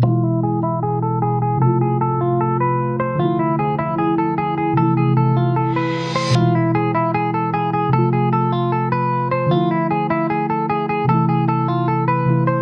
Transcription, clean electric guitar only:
X:1
M:4/4
L:1/8
Q:1/4=152
K:Ephr
V:1 name="Clean electric guitar"
F E ^G E G A G G | A ^G A F A B2 c | F E ^G E G A G G | A ^G A F A B2 c |
F E ^G E G A G G | A ^G A F A B2 c | F E ^G E G A G G | A ^G A F A B2 c |]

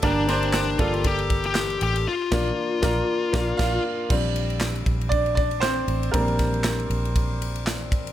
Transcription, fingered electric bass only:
X:1
M:4/4
L:1/8
Q:"Swing 16ths" 1/4=118
K:Gm
V:1 name="Fingered electric bass" clef=bass
G,,,3 G,,,4 A,,, | z B,,, z B,,, z B,,, B,,, z | B,,,3 B,,,4 A,,, | B,,,3 B,,,4- B,,, |]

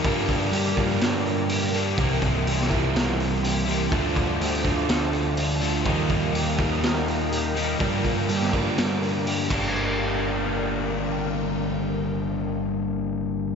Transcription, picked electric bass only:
X:1
M:4/4
L:1/8
Q:1/4=124
K:Gm
V:1 name="Picked electric bass" clef=bass
G,,2 G,,2 G,,4 | C,,2 C,,2 C,,4 | D,,2 D,,2 D,,4 | E,,2 E,,2 E,,4 |
G,,2 G,,2 G,,3 G,,,- | G,,,8- | G,,,8 |]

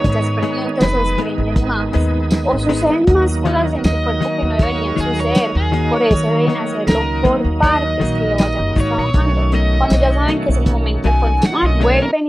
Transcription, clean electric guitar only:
X:1
M:4/4
L:1/8
Q:1/4=79
K:Ebm
V:1 name="Clean electric guitar" clef=bass
z [A,,A,CE] z [A,,A,CE] z [A,,A,CE] z [A,,A,CE] | z [E,G,B,E] z [E,G,B,E] z [E,G,B,E] z [E,G,B,E] | z [E,G,B,E] z [E,G,B,E] z [E,G,B,E] z [E,G,B,E] | z [=B,,^F,=A,^D] z [B,,F,A,D] z [B,,F,A,D] z [B,,F,A,D] |]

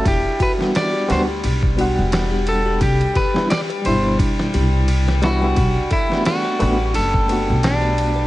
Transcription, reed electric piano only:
X:1
M:4/4
L:1/16
Q:"Swing 16ths" 1/4=87
K:Em
V:1 name="Reed electric piano"
z3 [G,B,DF]3 [G,B,DF] z3 [G,B,Df]6 | z3 [G,B,DE] z2 [B,,G,DE]8 [G,B,DE] [G,B,DE] | z3 [A,B,DF]3 [A,B,DF] z3 [A,B,DF]6 |]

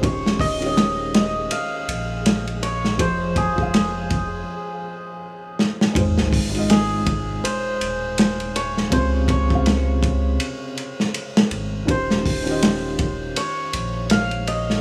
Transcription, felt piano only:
X:1
M:4/4
L:1/16
Q:"Swing 16ths" 1/4=81
K:Ab
V:1 name="Felt piano"
[E,DFGd]3 [E,DFGd]12- [E,DFGd] | [F,FAc]3 [F,FAf]4- [F,FAf] z8 | [A,EFc]3 [A,EFe]12- [A,EFe] | [C,D,Fc]3 [C,D,Ff]12- [C,D,Ff] |
[E,DFGc]3 [E,DFGe]12- [E,DFGe] |]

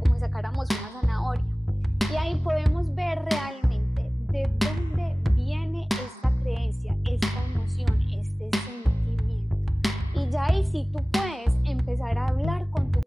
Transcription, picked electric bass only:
X:1
M:4/4
L:1/16
Q:1/4=92
K:G
V:1 name="Picked electric bass" clef=bass
G,,,4- G,,, z A,,,4 G,,,4 =F,,,2 | G,,,4- G,,, z B,,,4 G,,,4 F,,,2 | G,,,4- G,,, z B,,,4 G,,,4 F,,,2 | G,,,4- G,,, z A,,,4 G,,,4 =F,,,2 |
G,,,4- G,,, z B,,,4 G,,,4 F,,,2 |]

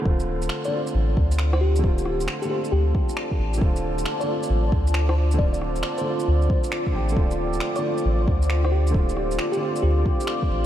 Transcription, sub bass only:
X:1
M:4/4
L:1/8
Q:"Swing 16ths" 1/4=135
K:Dm
V:1 name="Sub bass" clef=bass
D,,,2 z2 A,,, D,,3 | D,,,2 z2 D,, z2 A,,, | z4 A,,, D,,3 | D,,,2 z2 D,, z2 A,,, |
D,,,2 z2 A,,, D,,3 | D,,,2 z2 D,, z2 A,,, |]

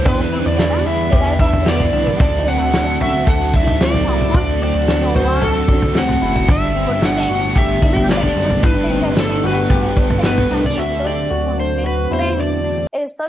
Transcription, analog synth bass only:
X:1
M:4/4
L:1/16
Q:1/4=112
K:Dmix
V:1 name="Analog synth bass" clef=bass
E,,3 E,,3 E,,2 E,,6 C,,2 | D,,3 D,,3 D,,2 D,,6 C,,2 | D,,3 D,,3 D,,2 D,,6 F,,,2 | G,,,3 G,,,3 G,,,2 G,,,6 F,,,2 |
G,,,3 G,,,3 G,,,2 G,,,6 C,,2 | D,,4 D,,6 E,,6 |]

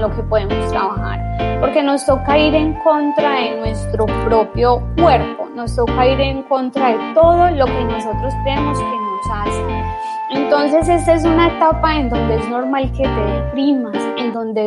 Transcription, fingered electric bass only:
X:1
M:4/4
L:1/16
Q:1/4=67
K:F
V:1 name="Fingered electric bass" clef=bass
F,,,2 F,,, z A,,,2 A,,, z2 F,,, F,,,2 z4 | G,,,2 A,,, z B,,,2 D,, z2 B,,, C,,2 z4 | F,,,2 F,,, z A,,,2 A,,, z2 F,,, F,,,2 z4 | G,,,2 A,,, z B,,,2 D,, z2 B,,, C,,2 z4 |]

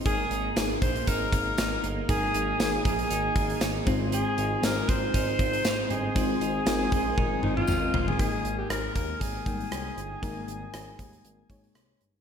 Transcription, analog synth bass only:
X:1
M:4/4
L:1/8
Q:"Swing 16ths" 1/4=118
K:Ebmix
V:1 name="Analog synth bass" clef=bass
A,,, A,,, A,,, B,,, A,,, A,,, A,,, G,,, | A,,, A,,, A,,, B,,, A,,, A,,, A,,, A,,,- | A,,, A,,, A,,, A,,, A,,, A,,, A,,, G,,, | A,,, A,,, A,,, B,,, A,,, A,,, A,,, G,,, |
A,,, A,,, A,,, E,, A,,, A,,, C,, G,,, | A,,, A,,, A,,, E,, A,,, A,,, C,, G,,, |]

